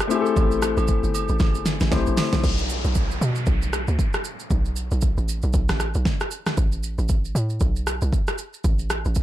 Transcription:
Already playing: A3 C4 E4 G4 B4
0.00 cross-stick
0.07 A3 C4 E4, high agogo, shaker
0.13 G4 G#4
0.21 A4
0.26 shaker
0.37 A1, kick, high agogo, shaker
0.51 shaker
0.62 cross-stick, shaker
0.77 A1, high agogo, shaker
0.88 kick, shaker
1.03 G1, shaker
1.15 high agogo, shaker
1.28 A1, shaker
1.39 A1, kick, snare, high agogo, shaker
1.55 G1, shaker
1.66 snare, shaker
1.80 A1, snare, shaker
1.91 B1 A3 C4 E4 G4 C5, kick, snare, high agogo, low woodblock, shaker
2.06 A1, shaker
2.17 snare, open hi-hat, high agogo, shaker
2.33 B1, snare, shaker
2.44 B1, kick, crash, downlifter, shaker
2.58 shaker
2.70 shaker
2.85 B1, shaker
2.95 kick, shaker
3.11 shaker
3.21 B2, shaker
3.36 shaker
3.46 B1, kick, shaker
3.62 shaker
3.73 cross-stick, shaker
3.88 D2, shaker
3.99 kick, shaker
4.14 cross-stick, shaker
4.24 shaker
4.40 shaker
4.50 B1, kick, shaker
4.65 shaker
4.76 shaker
4.91 B1, shaker
5.02 kick, shaker
5.18 A1, shaker
5.29 shaker
5.42 B1, shaker
5.53 B1, kick, shaker
5.69 A1, cross-stick, snare, shaker
5.80 cross-stick, shaker
5.94 B1, shaker
6.05 kick, snare, shaker
6.20 cross-stick, shaker
6.31 shaker
6.46 cross-stick, snare, shaker
6.57 A1, kick, shaker
6.72 shaker
6.83 shaker
6.98 A1, shaker
7.09 kick, shaker
7.25 shaker
7.35 A2, shaker
7.50 shaker
7.60 B1, kick, shaker
7.76 shaker
7.87 cross-stick, shaker
8.01 C2, shaker
8.13 kick, shaker
8.27 cross-stick, shaker
8.38 shaker
8.54 shaker
8.64 A1, kick, shaker
8.79 shaker
8.90 cross-stick, shaker
9.05 A1, shaker
9.15 kick, shaker

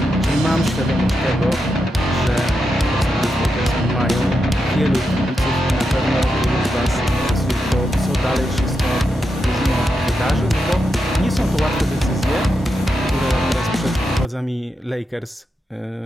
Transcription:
0.00 B0 B1 F#2
0.12 B0 B1 F#2
0.23 B0 B1 F#2, kick, china, crash
0.32 B0 B1 F#2
0.44 B0 B1 F#2
0.55 B0 B1 F#2
0.66 B0 B1 F#2, snare, china
0.77 B0 B1 F#2
0.88 B0 B1 F#2
0.98 B0 B1 F#2
1.09 C1 C2 G2, kick, china
1.19 B0 B1 F#2
1.30 B0 B1 F#2
1.41 B0 B1 F#2
1.52 E1 E2 B2, snare, china
1.62 B0 B1 F#2
1.73 B0 B1 F#2
1.84 muted picked electric bass stroke, muted distorted electric guitar stroke
1.94 F1 F2 C3 F3, kick, china
2.26 G1 G2 D3, kick
2.36 B0 B1 F#2, snare, china
2.48 D1 D2 A2, kick
2.58 C1 C2 G2
2.69 B0 B1 F#2
2.81 C1 C2 G2 C3, kick, china
3.00 B0 B1 F#2 B2, kick
3.22 C1 C2 G2 C3, snare, china
3.45 B0 B1 F#2, kick
3.55 E1 E2 B2
3.66 B0 B1 F#2, kick, china
3.76 B0 B1 F#2
3.87 B0 B1 F#2
3.98 B0 B1 F#2
4.09 B0 B1 F#2, snare, china
4.21 B0 B1 F#2
4.31 B0 B1 F#2
4.41 B0 B1 F#2
4.52 C1 C2 G2, kick, china
4.62 B0 B1 F#2
4.73 B0 B1 F#2
4.83 B0 B1 F#2
4.94 E1 E2 B2, snare, china
5.05 B0 B1 F#2
5.15 B0 B1 F#2
5.26 muted picked electric bass stroke, muted distorted electric guitar stroke
5.38 F1 F2 C3 F3, kick, china
5.69 G1 G2 D3, kick
5.80 B0 B1 F#2, snare, china
5.91 D1 D2 A2, kick
6.00 C1 C2 G2
6.11 B0 B1 F#2
6.22 C1 C2 G2 C3, kick, china
6.44 B0 B1 F#2 B2, kick
6.64 C1 C2 G2 C3, snare, china
6.86 B0 B1 F#2, kick
6.96 E1 E2 B2
7.07 B0 B1 F#2 B2, kick, open hi-hat
7.28 B0 B1 F#2, kick
7.49 B0 B1 F#2 B2, kick, snare, open hi-hat
7.72 B0 B1 F#2, kick
7.92 B0 B1 F#2, kick, open hi-hat
8.14 B0 B1 F#2 B2, kick
8.36 B0 B1 F#2, kick, snare, open hi-hat
8.58 B0 B1 F#2, kick
8.79 B0 B1 F#2 B2, kick, open hi-hat
9.01 B0 B1 F#2, kick
9.22 B0 B1 F#2, kick, snare, open hi-hat
9.44 B0 B1 F#2 B2, kick
9.65 E1 E2 B2 E3, kick, open hi-hat
9.86 E1 E2 B2 E3, kick
10.08 D1 D2 A2 D3, kick, snare, open hi-hat
10.29 D1 D2 A2, kick
10.50 B0 B1 F#2 B2, kick, open hi-hat
10.72 B0 B1 F#2, kick
10.94 B0 B1 F#2 B2, kick, snare, open hi-hat
11.15 B0 B1, kick
11.19 F#2
11.36 B0 B1 F#2, kick, open hi-hat
11.58 B0 B1 F#2 B2, kick
11.79 B0 B1 F#2, kick, snare, open hi-hat
12.01 B0 B1 F#2, kick
12.22 B0 B1 F#2 B2, kick, open hi-hat
12.44 B0 B1 F#2, kick
12.65 B0 B1 F#2, kick, snare, open hi-hat
12.87 B0 B1 F#2 B2, kick
13.09 F1 F2 C3 F3, kick, open hi-hat
13.30 F1 F2 C3 F3, kick
13.52 A1 A2 E3 A3, kick, snare
13.73 A#1 A2 E3, snare
13.86 snare
13.95 B0 B1 F#2 B2, kick, open hi-hat
14.17 B0 B1 F#2, kick

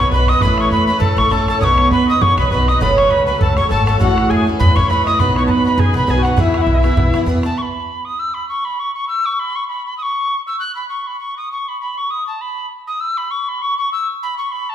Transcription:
Already playing: C#6
0.00 F#3 B3 D#4 B4
0.11 B1 F#3 B3 D#4 B4 B5, bodhran
0.16 B4
0.28 F#3 B3 D#5 D#6, bodhran
0.32 D#4 B4, bodhran
0.41 A1 A2 E3 A3 C#4 B4 B5, bodhran
0.45 E4 A4
0.58 C#5 C#6, bodhran
0.71 E2 B4 B5, bodhran
0.87 A3 C#4 E4 A4 B4 B5
0.99 E2 A4 A5, bodhran
1.17 A1 A3 C#4 E4 A4 C#6, bodhran
1.30 A1 A3 C#4 E4 A4 A5, bodhran
1.47 A3 C#4 E4 A4 A5, bodhran
1.54 bodhran
1.59 B1 B2 F#3 C#5 D#6, bodhran
1.63 B3 D#4 B4 C#6
1.78 bodhran
1.90 F#2 B4 B5, bodhran
2.06 F#3 B3 D#5 D#6
2.10 D#4 B4
2.20 F#2 C#5 C#6, bodhran
2.36 B1 F#3 B3 B4 B5, bodhran
2.41 D#4 B4
2.51 B1 F#3 B3 D#4 B4 B5, bodhran
2.55 B4
2.67 F#3 B3 D#5 D#6, bodhran
2.71 D#4 B4
2.76 B4, bodhran
2.80 F#1 F#2 C#3 F#3 A3 C#4 A4 B5, bodhran
2.96 C#5 C#6, bodhran
3.08 C#2 B4 B5, bodhran
3.24 F#3 A3 B4 B5
3.28 C#4 A4
3.39 C#2 A4 A5, bodhran
3.57 F#1 F#3 A3 C#4 A4 C#5 C#6, bodhran
3.69 G#1 F#3 A3 C#4 A4 A5, bodhran
3.85 F#3 A3 C#4 A4 A5, bodhran
3.95 F#4 F#5, bodhran
3.99 A1 A2 E3 A3 C#4 E4 A4, bodhran
4.18 bodhran
4.29 E2 G#4 G#5, bodhran
4.46 A3 C#4 E4 A4
4.57 E2 B4 B5, bodhran
4.75 A1 A3 C#4 E4 C#5 C#6, bodhran
4.79 A4
4.88 F#2 A3 C#4 B4 B5, bodhran
4.92 E4 A4
5.04 A3 C#4 E4 D#5 D#6, bodhran
5.09 A4
5.19 B1 B2 F#3 B3 D#4 B4 B5, bodhran
5.36 C#5 C#6, bodhran
5.46 F#2 B4 A5, bodhran
5.50 B5
5.64 F#3 B3 D#4 B4 B5
5.78 F#2 G#4 G#5, bodhran
5.93 B1 F#3 B3 D#4 B4 B5
6.07 B1 F#3 B3 D#4 G#4 B4 G#5, bodhran
6.16 F#4 G#5
6.22 F#3 B3 D#4 F#5, bodhran
6.27 B4
6.31 bodhran
6.36 E2 E3 B3 E4 G#4 E5, bodhran
6.54 F#5, bodhran
6.61 E5
6.67 B1, bodhran
6.74 D#5 E5
6.83 E3 B3 E4 G#4, bodhran
6.97 B1, bodhran
7.13 E2 E3 B3 E4 G#4, bodhran
7.26 E2 E3 B3 E4 G#4, bodhran
7.43 E3 B3 E4 G#4 A5, bodhran
7.51 bodhran
7.57 B5 C#6
8.05 D#6
8.19 E6
8.34 B5
8.48 C#6
8.64 B5
8.79 C#6
8.94 C#6
9.08 E6
9.25 C#6
9.39 B5
9.55 C#6
9.68 B5
9.86 B5
9.97 D#6
10.02 C#6
10.47 E6
10.59 F#6
10.75 B5
10.89 C#6
11.07 B5
11.19 C#6
11.37 D#6
11.51 C#6
11.68 B5
11.80 B5
11.97 C#6
12.10 D#6
12.27 A5
12.41 B5
12.87 D#6
13.00 E6
13.17 B5
13.30 C#6
13.48 B5
13.62 C#6
13.77 C#6
13.92 E6
14.22 B5
14.38 C#6
14.51 B5
14.69 A5

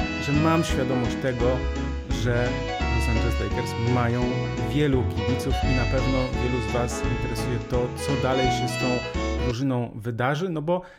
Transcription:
Already playing: E3 G#3
0.00 E2 B3 D#4 G#4 B4 E5
0.32 F#2 E3 G#3 B3 D#4 G#4 B4 D#5, hi-hat pedal, ride
0.57 ride
0.69 E2 E3 G#3 B3 D#4 F#4 G#4 B4, kick, ride
0.91 G#3 D#4 E4 F#4
1.04 D#2 E3 G#3 B3 D#4 G#4, hi-hat pedal, ride
1.27 E4 B4, ride
1.38 C#2 C#3 E3 B3 C#4 E4 G#4, kick, snare, ride
1.63 kick
1.75 C#3 E3 B3 C#4 G#4, hi-hat pedal, ride
2.10 G#1 C#3 E3 B3 C#4 G#4, kick, ride
2.33 E4 B4
2.45 C#3 E3 B3 C#4 G#4, hi-hat pedal, ride
2.68 C#5 F#5, ride
2.79 C#2 C#3 E3 A#3 C#4 E4 F#4 A#4 E5, kick, ride
3.15 C#3 E3 A#3 C#4 F#4 C#5, hi-hat pedal, ride
3.39 ride
3.50 F#2 C#3 E3 A#3 C#4 F#4 A#4, kick, ride
3.86 C#3 E3 A#3 C#4 F#4, hi-hat pedal, ride
4.10 F#4 B4, ride
4.21 B1 B2 E3 A3 E4 F#4, kick, ride
4.44 A3 B3 E4 F#4
4.57 B2 E3 A3 E4 F#4, hi-hat pedal, ride
4.80 ride
4.92 F#2 B2 E3 A3 E4 F#4, floor tom
5.04 floor tom
5.16 F#4 B4, floor tom
5.27 B2 E3 A3 E4 F#4, snare, hi-hat pedal
5.50 C#5 F#5, kick, crash
5.62 F#1 C#3 E3 A3 C#4 F#4 A4 E5, kick
5.97 C#3 E3 A3 C#4 F#4 A4 C#5, hi-hat pedal, ride
6.32 C#2 C#3 E3 A3 C#4 F#4 A4, kick, ride
6.68 C#3 E3 A3 C#4 F#4, hi-hat pedal, ride
6.90 A3 B3 C#4 E4 G#4 A4, ride
7.03 A1 C#3 E3 A3 C#4 G#4, kick, ride
7.37 C#3 E3 A3 B3 C#4 G#4, hi-hat pedal, ride
7.61 ride
7.72 E2 C#3 E3 A3 C#4 G#4, kick, ride
7.96 G#4 B4
8.08 C#3 E3 A3 C#4 G#4, hi-hat pedal, ride
8.30 A3 B3 E4 F#4 B4 F#5, ride
8.43 B1 B2 E3 A3 E4 F#4, kick, ride
8.67 B4 E5
8.79 B2 E3 A3 E4 F#4, hi-hat pedal, ride
9.02 G#4 B4
9.14 C#2 B2 E3 A3 E4 F#4 A4 C#5, kick, ride
9.37 A3 B3 E4 F#4 B4

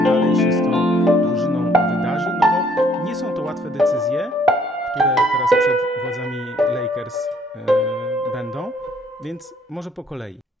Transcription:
Already playing: F3 A3 C4 D4 F4
0.05 C4 C5
0.38 A3
0.73 F4
1.07 D5
1.75 F5
2.42 A5
2.77 C5
3.80 D5
4.48 F5
5.00 G5
5.17 B5
5.52 B4
6.59 D5
7.68 C5

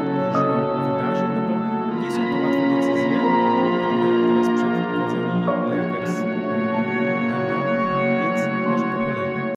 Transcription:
Already playing: F#1 F#3 A4
0.03 C#4
0.34 D#5 D#6
1.31 A3
1.94 A#1 A#3 F4 A#5 B5
2.27 C#4
3.23 C4 A#4 A#5
3.87 A#3
4.07 A#5
5.14 F3
5.47 C#5 C#6
5.78 F#1 F#4 C#5
6.09 A3
6.73 A5
7.05 A#3
7.69 A3
8.66 C6
9.29 A3

